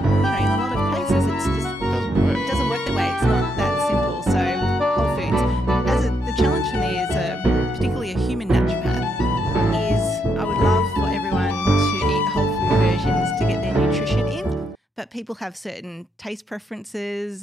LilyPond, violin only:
\new Staff \with { instrumentName = "Violin" } { \time 3/4 \key b \minor \tempo 4 = 171 b''2 b''4 | ais''4 cis'''4. r8 | cis'''2. | a''2. |
fis''4 ais''2 | b''4 fis''4. a''8~ | \key d \major a''4 fis''4 e''8 fis''8~ | fis''4. r4. |
r8 e''8 fis''8 a''8 b''8 a''8~ | a''8 e''4. r8 b''8~ | b''4 a''4 g''8 d'''8~ | d'''4 b''4 a''8 a''8~ |
a''4 fis''4 e''4 | d''2 r4 | }